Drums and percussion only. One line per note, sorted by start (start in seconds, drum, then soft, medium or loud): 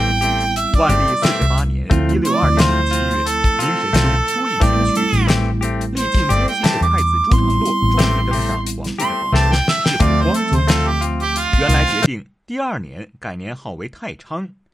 0.22 closed hi-hat medium
0.40 closed hi-hat soft
0.56 closed hi-hat medium
0.74 kick medium
0.74 closed hi-hat soft
0.89 closed hi-hat medium
1.08 closed hi-hat soft
1.23 snare loud
1.23 closed hi-hat medium
1.42 closed hi-hat soft
1.58 closed hi-hat medium
1.91 kick loud
1.91 closed hi-hat medium
2.09 closed hi-hat soft
2.25 closed hi-hat medium
2.59 snare loud
2.59 closed hi-hat medium
2.93 closed hi-hat medium
3.11 closed hi-hat soft
3.27 closed hi-hat medium
3.44 kick medium
3.44 closed hi-hat soft
3.60 closed hi-hat medium
3.94 snare loud
3.94 closed hi-hat medium
4.28 closed hi-hat medium
4.61 kick loud
4.61 closed hi-hat medium
4.95 closed hi-hat medium
5.13 closed hi-hat soft
5.28 snare loud
5.28 closed hi-hat medium
5.62 closed hi-hat medium
5.81 closed hi-hat soft
5.97 closed hi-hat medium
6.15 kick medium
6.15 snare soft
6.15 closed hi-hat soft
6.30 closed hi-hat medium
6.48 closed hi-hat soft
6.64 snare loud
6.64 closed hi-hat medium
6.82 closed hi-hat soft
6.98 closed hi-hat medium
7.32 kick loud
7.32 closed hi-hat medium
7.50 closed hi-hat soft
7.65 closed hi-hat medium
7.99 snare loud
7.99 closed hi-hat medium
8.33 open hi-hat medium
8.51 closed hi-hat soft
8.66 closed hi-hat medium
8.84 snare soft
8.84 closed hi-hat soft
9.00 closed hi-hat medium
9.35 snare medium
9.52 snare medium
9.68 snare medium
9.86 snare medium
10.00 kick loud
10.00 closed hi-hat medium
10.34 closed hi-hat medium
10.53 closed hi-hat soft
10.68 snare loud
10.68 closed hi-hat medium
11.02 closed hi-hat medium
11.20 closed hi-hat soft
11.36 closed hi-hat medium
11.53 kick medium
11.53 closed hi-hat soft
11.69 closed hi-hat medium
11.87 snare soft
11.87 closed hi-hat soft
12.03 closed hi-hat medium